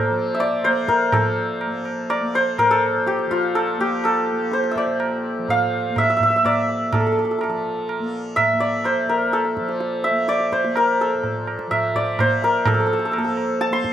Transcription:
Already playing: A#2 A#3 A4 C5 D5
0.10 F3
0.35 E5
0.40 D5, tabla te
0.64 A#3 C5, tabla na
0.88 A#4, tabla ke
1.12 F3 A4, tabla na, tabla ge
1.61 tabla na
1.67 A#3
1.85 tabla na
2.10 D5, tabla na
2.20 A#3
2.34 C5, tabla na
2.58 A#4, tabla na, tabla ge
2.71 A#2 A4
3.06 G4, tabla te
3.19 tabla te
3.26 F3
3.31 F4, tabla ke
3.43 tabla te
3.55 A4, tabla na
3.78 A#3 G4
4.04 A4, tabla na
4.32 A#3
4.52 C5, tabla te
4.64 tabla te
4.71 E5
4.76 D5, tabla ke
4.86 A#2, tabla te
5.00 tabla na
5.38 F3
5.48 F5, tabla tin, tabla ge
5.90 A#3
5.96 E5, tabla na, tabla ge
6.03 E5
6.10 E5
6.17 E5, tabla ge
6.23 E5
6.30 E5
6.36 E5
6.43 A#3 D5, tabla na, tabla ge
6.69 tabla te
6.93 A#2 A4, tabla na, tabla ge
7.00 A4
7.07 A4
7.12 A4
7.19 A4
7.25 A4
7.31 A4
7.38 A4, tabla na
7.43 A4
7.48 F3 A4
7.89 tabla na
8.00 A#3
8.36 E5, tabla na, tabla ge
8.53 A#3
8.60 D5
8.84 C5, tabla na
9.06 A#2 A#4
9.32 A4, tabla te
9.45 tabla te
9.57 F3, tabla ke
9.69 tabla te
9.80 tabla te
10.04 E5, tabla te
10.11 A#3
10.28 D5, tabla te
10.40 tabla te
10.52 C5, tabla ke
10.63 A#3, tabla te
10.76 A#4, tabla na
11.01 A4
11.14 A#2
11.23 tabla tin, tabla ge
11.47 tabla na
11.59 tabla ke
11.67 F3
11.71 E5, tabla na, tabla ge
11.95 D5, tabla ge
12.19 A#3 C5, tabla na, tabla ge
12.42 A#4, tabla te
12.65 F3 A4, tabla na, tabla ge
12.74 A4
12.80 A4
12.86 A4
12.93 A4
12.99 A4
13.05 A4
13.12 A4, tabla na
13.17 A#3 A4
13.25 A4
13.37 tabla na
13.61 A5, tabla te
13.70 A#3 C6, tabla te
13.84 tabla ke

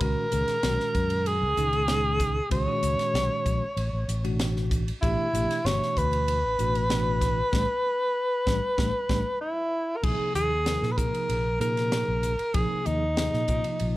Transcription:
0.00 C#2 A#2 D#3 G#3 C#4 F#4 A#4, kick, ride
0.31 C#2 A#2 D#3 G#3 C#4 G#4, hi-hat pedal, ride
0.48 snare, ride
0.63 B1 A#2 D#3 G#3 C#4 F#4, snare, ride
0.80 snare
0.95 F#2, kick, hi-hat pedal, ride
1.10 ride
1.26 G#4, ride
1.42 C#2
1.56 C#2 A#2 D#3 G#3 C#4 D#4, hi-hat pedal, ride
1.73 ride
1.88 A#2 D#3 G#3 C#4 D#4, snare, ride
2.20 kick, snare, hi-hat pedal, ride
2.50 C#2 A#2 D#3 G#3 C#4 F#4 C#5, kick, ride
2.67 A#2 D#3 G#3 C#4 F#4
2.83 C#2, hi-hat pedal, ride
2.99 snare, ride
3.14 B1, snare, ride
3.45 A#1, kick, hi-hat pedal, ride
3.77 A1, ride
3.93 A1
4.08 A1, hi-hat pedal, ride
4.24 B2 E3 A3 D4 F#4, ride
4.39 snare, ride
4.56 snare
4.71 kick, hi-hat pedal, ride
4.88 ride
5.02 A1 B2 E3 A3 D4 E4 G4, kick, ride
5.33 A1 B2 E3 A3 D4 G4, hi-hat pedal, ride
5.51 snare, ride
5.65 G1 B2 E3 A3 D4 F#4 C#5, snare, ride
5.83 snare
5.97 D2 B4, kick, hi-hat pedal, ride
6.13 ride
6.28 ride
6.44 A1
6.58 A1 B2 E3 A3 D4 F#4, hi-hat pedal, ride
6.75 ride
6.90 B2 E3 A3 D4 F#4, snare, ride
7.21 kick, snare, hi-hat pedal, ride
7.52 A1 G3 A3 D4, kick, snare
8.47 A1 G3 A3 D4, kick, snare
8.78 A1 G3 A3 D4, kick, snare
9.09 A1 G3 A3 D4, kick, snare
9.41 E4
9.97 A#4
10.03 A#1 C3 F3 A#3 D#4 G#4, kick, crash
10.20 muted fingered electric bass stroke
10.35 D#2 G#4, hi-hat pedal, ride
10.65 C3 F3 A#3 D#4 A#4, snare, ride
10.82 A#2, snare
10.92 B4
10.96 C3 F3 A#3 D#4 G#4 A#4, kick, hi-hat pedal, ride
11.14 ride
11.29 A#1, ride
11.59 A#2 C3 F3 A#3 D#4 G#4 A#4, hi-hat pedal, ride
11.77 snare, ride
11.92 snare, ride
12.08 A#1
12.23 hi-hat pedal, ride
12.39 ride
12.54 A#1 C3 F3 A#3 D#4 G#4, kick, ride
12.86 D#2 D#4, hi-hat pedal, ride
13.17 C3 F3 A#3 D#4 G#4, snare, ride
13.34 A#2, snare
13.48 C3 F3 A#3 D#4 F4, kick, hi-hat pedal, ride
13.64 ride
13.80 A#1, ride

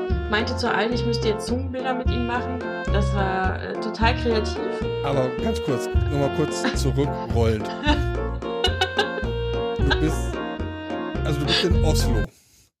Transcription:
Already playing: F#4
0.10 F2 F4, davul low
0.26 davul high
0.40 F3 A3 C4 F4, davul high
0.66 F3 A3 C4 F4 A4, davul high
0.79 davul high
0.91 C2 A#4, davul high
1.22 F3 A3 C4 F4 A4, davul high
1.36 davul high
1.48 F2, davul high
1.79 F3 A3 C4 F4, davul high
1.93 davul high
2.05 F2 F4, davul low
2.35 F3 A3 C4 F4 A4, davul high
2.61 F3 A3 C4 F4 C5, davul high
2.75 davul high
2.87 C2 C#5, davul high
3.18 F3 A3 C4 F4 C5, davul high
3.32 davul high
3.44 F2, davul high
3.74 F3 A3 C4 F4, davul high
3.89 davul high
4.01 D#2 D#4, davul low
4.16 davul high
4.29 F#3 A#3 D#4 F4 F#4, davul high
4.55 F#3 A#3 D#4 F#4 A4, davul high
4.70 davul high
4.81 A#1 A#4, davul high
5.11 F#3 A#3 D#4 F#4 A4, davul high
5.25 davul high
5.38 D#2 A#4, davul high
5.66 F#3 A#3 D#4 F#4, davul high
5.82 davul high
5.94 F2 F4, davul low
6.22 F3 A3 C4 F4, davul high
6.36 davul high
6.48 F3 A3 C4 F4, davul high
6.74 C2, davul high
7.04 F3 A3 C4 F4, davul high
7.18 davul high
7.30 F2, davul high, davul low
7.60 F3 A3 C4 F4, davul high
7.74 davul high
7.86 A#1 F4, davul low
8.01 davul high
8.15 F3 A#3 C#4 F4 A4, davul high
8.29 davul high
8.41 F3 A#3 C#4 F4 A#4, davul high
8.55 davul high
8.66 F2 C5, davul high
8.96 F3 A#3 C#4 F4, davul high
9.22 A#1 A#4, davul high
9.53 F3 A#3 C#4 F4, davul high
9.79 A#1 F#4, davul low
9.94 davul high
10.07 F3 A#3 C#4 F4, davul high
10.21 davul high
10.33 F3 A#3 C#4 D#4 F4, davul high
10.47 davul high
10.59 F2 D#4, davul high
10.89 F3 A#3 C#4 F4, davul high
11.14 C2 F4, davul high
11.45 F3 A#3 C#4 F4 A4, davul high
11.58 davul high
11.71 F1 A#4, davul low
11.86 davul high
11.99 F3 A3 C4 F4 C5, davul high
12.05 A#4
12.11 C5, davul high

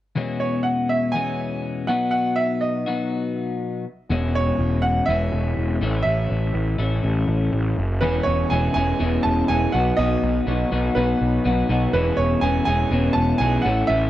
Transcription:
0.16 E2 B2 E3 G#3 C#4 E4
0.40 C#5
0.63 F#5
0.89 E5
1.12 E2 B2 E3 G#3 G#5
1.16 C#4 E4
1.87 B2 F#3 B3 D#4 F#4 F#5
2.11 F#5
2.36 E5
2.61 D#5
2.86 B2 F#3 B3 D#4 F#4
4.10 E1 E2 B2 E3 G#3 C#4 E4
4.35 C#5
4.59 E1
4.82 F#5
5.05 E1 E2 B2 E3 E5
5.10 G#3 C#4 E4
5.33 E1
5.57 E1
5.81 A1 A2 E3 A3 C#4 E4
6.03 A1 E5
6.30 A1
6.54 A1
6.78 A1 A2 E3 A3 C#4 E4
7.03 A1
7.28 A1
7.53 A1
7.78 F#1
8.01 E1 E2 B2 E3 G#3 B3 C#4 E4 G#4 B4
8.23 E1 C#5
8.50 E1 E2 B2 E3 G#3 B3 C#4 E4 G#4 G#5
8.74 E1 E2 B2 E3 G#3 B3 C#4 E4 G#4 G#5
8.99 E1 E2 B2 E3 G#3 B3 C#4 E4 G#4
9.23 E1 A5
9.48 E1 E2 B2 E3 G#3 B3 C#4 E4 G#4 G#5
9.72 B1 B2 F#3 B3 D#4 F#4 F#5
9.97 B1 B2 F#3 B3 D#4 F#4 D#5
10.23 B1
10.46 B1 B2 F#3 B3 D#4 F#4
10.71 B1 B2 F#3 B3 D#4 F#4
10.95 B1 B2 F#3 B3 D#4 F#4 B4
11.21 B1
11.44 B1 B2 F#3 B3 D#4 F#4
11.69 B1 B2 F#3 B3 D#4 F#4
11.93 E1 E2 B2 E3 G#3 B3 C#4 E4 G#4 B4
12.17 E1 C#5
12.41 E1 E2 B2 E3 G#3 B3 C#4 E4 G#4 G#5
12.65 E1 E2 B2 E3 G#3 B3 C#4 E4 G#4 G#5
12.91 E1 E2 B2 E3 G#3 B3 C#4 E4 G#4
13.13 E1 A5
13.38 B1 E2 B2 E3 G#3 C#4 E4 G#5
13.42 B3 G#4
13.62 A2 E3 A3 C#4 F#5
13.66 A1 E4 A4
13.87 A1 A2 E3 A3 C#4 E4 E5
13.92 A4

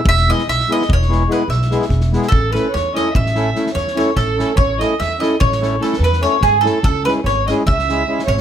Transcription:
0.05 E1 E5, kick
0.17 snare
0.27 G#3 B3 E4 G#4 D#5, snare
0.38 snare
0.48 B1 E5, snare
0.60 snare
0.69 G#3 B3 E4 G#4 D#5, snare
0.82 snare
0.89 E1, kick
0.93 C#5
1.02 snare
1.08 G#3 B3 E4 G#4, snare
1.27 G#3 B3 E4 G#4, snare
1.32 B4
1.48 B1 E5, snare
1.62 snare
1.70 G#3 B3 E4 G#4, snare
1.82 snare
1.89 E1, kick, snare
2.01 snare
2.12 G#3 B3 E4 G#4, snare
2.22 snare
2.28 A1 A4, kick
2.52 A3 C#4 E4 A4 B4, snare
2.70 C#5
2.74 E2, snare
2.94 A3 C#4 E4 A4 D#5, snare
3.13 A1 E5, kick
3.26 snare
3.35 A3 C#4 E4 A4, snare
3.55 A3 C#4 E4 A4, snare
3.67 snare
3.74 E2 C#5, snare
3.88 snare
3.95 A3 C#4 E4 A4 C#5, snare
4.16 A1 A4, kick, snare
4.38 A3 C#4 E4 A4, snare
4.56 A1 C#5, kick
4.79 A3 C#4 E4 A4 D#5, snare
5.00 E2 E5, snare
5.20 A3 C#4 E4 A4 D#5, snare
5.40 A1 C#5, kick
5.52 snare
5.59 A3 C#4 E4 A4, snare
5.80 A3 C#4 E4 A4, snare
5.93 snare
5.99 E2 B4, snare
6.04 B4
6.13 snare
6.21 A3 C#4 E4 A4 C#5, snare
6.41 G#2 G#4, kick, snare
6.61 A3 C#4 E4 A4
6.65 A4, snare
6.82 C#2 A4, kick
7.05 G#3 C#4 E4 G#4 B4, snare
7.23 G#1 C#5
7.28 snare
7.47 G#3 C#4 E4 G#4 D#5, snare
7.66 C#2 E5, kick
7.79 snare
7.89 G#3 C#4 E4 G#4, snare
8.07 G#3 C#4 E4 G#4
8.19 snare
8.26 G#1 C#5, snare

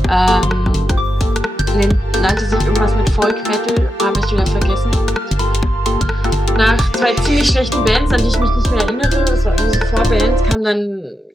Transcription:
Already playing: G1 F4 G4 A#4 D5 C6
0.04 kick, high bongo
0.22 A5
0.28 A#3 F4 G4 A4 D6, open hi-hat
0.43 G1 F5 C6, closed hi-hat
0.51 cross-stick
0.66 A#3 F4 G4 A4, kick, cross-stick
0.74 G1, open hi-hat
0.89 A#3 F4 G4 C5, kick, cross-stick, closed hi-hat
0.97 D6
1.21 A#3 F4 G4 A4, kick, open hi-hat
1.36 cross-stick, closed hi-hat
1.44 cross-stick
1.59 G1 G6, closed hi-hat
1.67 A#3 F4 G4 A4, open hi-hat
1.82 closed hi-hat
1.90 kick
2.14 A#3 F4 G4 A4 G6, open hi-hat
2.29 G1 A6, kick, closed hi-hat
2.37 A6, cross-stick
2.52 A#3 F4 G4 A4, cross-stick
2.60 G1, open hi-hat
2.75 A#3 F4 G4 A4, closed hi-hat
3.07 F1, kick, open hi-hat
3.22 A#3 F4 G4 A4 G6, cross-stick, closed hi-hat, high bongo
3.30 cross-stick
3.45 A#3 F4 G4 A4, closed hi-hat
3.53 open hi-hat
3.69 closed hi-hat, high bongo
3.77 A5, kick, high bongo
4.00 A#3 F4 G4 A4 D6, open hi-hat
4.15 G1 C6, closed hi-hat
4.23 C6, cross-stick
4.38 A#3 F4 G4 A4, kick, cross-stick
4.46 G1, open hi-hat
4.61 A#3 F4 G4 C5, kick, cross-stick, closed hi-hat
4.69 D6
4.93 A#3 F4 G4 A4, kick, open hi-hat
5.08 cross-stick, closed hi-hat
5.16 F6, cross-stick
5.31 G1, closed hi-hat
5.39 A#3 F4 G4 A4 C6, open hi-hat
5.55 closed hi-hat
5.63 kick, high bongo
5.86 A#3 F4 G4 A4 C6, open hi-hat
6.01 G1 F6, kick, closed hi-hat
6.09 F6, cross-stick
6.24 A#3 F4 G4 A4, cross-stick, closed hi-hat
6.32 G1, open hi-hat
6.47 A#3 F4 G4 A4, closed hi-hat
6.56 cross-stick, reverse cymbal
6.71 cross-stick
6.79 F1 D6, kick, open hi-hat
6.94 A#3 F4 G4 C5, cross-stick, closed hi-hat, high bongo
7.02 cross-stick
7.17 F1 A#3 F4 G4 A4, closed hi-hat
7.25 cross-stick, open hi-hat
7.41 G1, cross-stick, closed hi-hat, high bongo
7.49 F4, kick, high bongo, impact
7.66 E5
7.72 D4 E4 F4 C5 D6, open hi-hat
7.87 D1 C6, closed hi-hat
7.93 D5 C6, cross-stick
8.10 D4 E4 F4 C5, kick, cross-stick
8.18 D1 C6, open hi-hat
8.34 D4 E4 F4 E5, cross-stick, closed hi-hat
8.42 D6
8.65 D4 E4 F4 C5, kick, open hi-hat
8.80 cross-stick, closed hi-hat
8.88 cross-stick
9.03 D1 G6, closed hi-hat
9.11 D4 E4 F4 C5, open hi-hat
9.27 closed hi-hat
9.58 D4 E4 F4 C5 G6, open hi-hat
9.73 D1 A6, closed hi-hat
9.81 A6, cross-stick
9.97 D4 E4 F4 C5, cross-stick, closed hi-hat
10.04 D1, open hi-hat
10.20 D4 E4 F4 C5, closed hi-hat
10.51 C2, kick, open hi-hat

